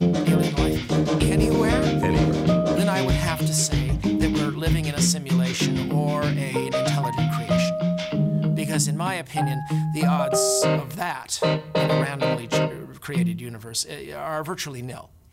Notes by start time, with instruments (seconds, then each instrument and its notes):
Already playing: tuba F2, reed electric piano D#3 G3 G#3 F4, clean electric guitar F3
0.13 snare
0.26 tuba F2, clean electric guitar D#3 F3 G#3 C4 F4, closed hi-hat, shekere
0.42 closed hi-hat, shekere
0.57 tuba D#2, muted clean electric guitar stroke, kick, closed hi-hat, shekere
0.75 shekere
0.89 tuba D#2, clean electric guitar D#3, snare, closed hi-hat
1.05 tuba D#3, snare, closed hi-hat, shekere
1.20 tuba D#2, clean electric guitar D3, kick, closed hi-hat, shekere
1.38 kick, snare
1.51 clean electric guitar C3, reed electric piano G3 C4 F4 A#4, open hi-hat, shekere
1.68 reed electric piano D#5, kick, closed hi-hat, shekere
1.82 clean electric guitar D3, closed hi-hat, shekere
1.87 reed electric piano F5
2.01 tuba D#2, reed electric piano A#5
2.14 clean electric guitar D#3, reed electric piano F5, kick, snare, closed hi-hat, shekere
2.32 snare, closed hi-hat, shekere
2.45 clean electric guitar F3, reed electric piano D#5, closed hi-hat, shekere
2.63 tuba D#2, snare
2.78 clean electric guitar F3, open hi-hat, shekere
2.94 tuba C3, closed hi-hat, shekere
3.08 clean electric guitar D3, kick, closed hi-hat, shekere
3.27 shekere
3.40 clean electric guitar D#3, closed hi-hat
3.57 closed hi-hat, shekere
3.72 clean electric guitar D3, kick, closed hi-hat, shekere
3.89 kick
4.03 clean electric guitar C3, reed electric piano G3 G#3 D#4, closed hi-hat, shekere
4.21 kick, closed hi-hat, shekere
4.35 clean electric guitar D3, closed hi-hat, shekere
4.66 clean electric guitar D#3, kick, closed hi-hat, shekere
4.83 closed hi-hat, shekere
4.97 clean electric guitar F3, closed hi-hat, shekere
5.29 clean electric guitar F3, closed hi-hat, shekere
5.45 closed hi-hat, shekere
5.59 clean electric guitar D3, reed electric piano G3 C4 F4, shekere
5.75 shekere
5.91 clean electric guitar D#3
6.08 shekere
6.22 clean electric guitar D3, shekere
6.54 clean electric guitar C3, reed electric piano A#4, shekere
6.72 reed electric piano D#5, shekere
6.85 clean electric guitar D3, reed electric piano F5, shekere
7.04 reed electric piano A#5
7.18 clean electric guitar D#3, reed electric piano F5, shekere
7.36 shekere
7.49 clean electric guitar F3, reed electric piano D#5, shekere
7.81 clean electric guitar F3, shekere
7.98 shekere
8.12 clean electric guitar D3, reed electric piano D#3 G3 G#3
8.44 clean electric guitar D#3
8.74 clean electric guitar D3
9.07 clean electric guitar C3
9.37 clean electric guitar D3, reed electric piano G5
9.42 reed electric piano G#5
9.70 clean electric guitar D#3
10.01 clean electric guitar F3, reed electric piano F5
10.19 reed electric piano D#5
10.32 reed electric piano G4 D#5, muted clean electric guitar stroke
10.62 clean electric guitar C3 D#3 G3, reed electric piano A#4 C5 D#5
11.42 clean electric guitar C3 D#3 G3, reed electric piano A#4 C5 D#5
11.75 clean electric guitar C3 D#3 G3, reed electric piano A#4 C5 D#5
11.89 clean electric guitar C3 D#3 G3, reed electric piano A#4 C5 D#5
12.21 clean electric guitar C3 D#3 G3, reed electric piano A#4 C5 D#5
12.52 clean electric guitar C3 D#3 G3, reed electric piano A#4 C5 D#5
13.15 clean electric guitar F3